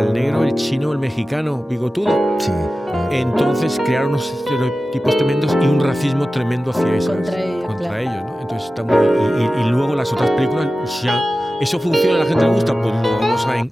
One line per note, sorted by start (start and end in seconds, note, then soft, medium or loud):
0.00 0.37 A#2 medium
0.00 0.33 A#3 medium
0.00 0.37 E4 medium
0.00 0.36 G#4 medium
0.00 1.60 A#4 medium
0.00 0.36 C#5 loud
0.32 1.72 D#3 medium
0.32 1.72 A#3 medium
0.32 1.73 F4 medium
0.32 1.73 G4 medium
0.32 1.74 C#5 medium
2.06 2.91 G#3 loud
2.06 2.91 D#4 medium
2.06 2.92 F#4 medium
2.06 2.83 G#4 medium
2.06 2.92 A#4 medium
2.06 2.93 B4 medium
2.06 2.93 C#5 loud
2.87 2.93 F#4 soft
2.94 3.36 F4 medium
3.33 4.50 G#3 medium
3.33 4.51 B3 medium
3.33 4.50 D#4 medium
3.33 3.47 F4 medium
3.33 4.51 F#4 medium
3.33 4.51 A#4 medium
3.37 4.52 C#5 medium
3.47 3.79 F#4 medium
3.79 4.46 A#4 medium
4.47 5.03 B4 medium
5.04 5.36 G#3 medium
5.04 5.36 D#4 medium
5.04 5.37 F#4 medium
5.04 5.37 A#4 medium
5.04 5.38 B4 medium
5.08 8.03 A4 medium
5.08 5.38 D#5 medium
5.48 6.34 F3 medium
5.48 6.34 C4 medium
5.48 6.35 D#4 medium
5.48 6.35 G4 medium
5.52 6.36 A4 loud
6.75 7.92 F3 medium
6.75 7.92 C4 medium
6.75 7.93 D#4 medium
6.75 7.93 G4 medium
6.79 7.94 A4 medium
7.64 8.04 A5 medium
8.06 8.46 G5 medium
8.50 8.89 F5 medium
8.89 9.76 F#3 loud
8.89 9.76 C#4 loud
8.89 9.76 D#4 loud
8.89 9.77 G#4 loud
8.89 9.78 A#4 loud
10.17 11.35 F#3 medium
10.17 11.36 C#4 medium
10.17 10.22 F4 medium
10.21 11.37 D#4 medium
10.21 11.03 F#4 medium
10.21 11.37 G#4 medium
10.21 11.37 A#4 medium
11.08 11.93 G#4 medium
11.90 12.22 F#3 medium
11.90 12.22 C#4 medium
11.90 12.22 D#4 medium
11.90 12.23 G#4 medium
11.90 13.04 A#4 loud
11.90 12.24 A#4 medium
12.34 13.20 A#2 medium
12.34 13.20 A#3 medium
12.34 13.21 E4 medium
12.34 13.22 G#4 medium
12.34 13.22 C#5 loud
13.04 13.22 B4 medium
13.22 13.63 A#4 medium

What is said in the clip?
el negro, el chino, el mexicano, bigotudo. Sí. Entonces crearon unos estereotipos tremendos y un racismo tremendo hacia esas, Contra ellos, contra claro. ellos, ¿no? Entonces está muy y, y- y luego las otras películas ya eso funciona, a la gente le gusta, pues lo vamos a en-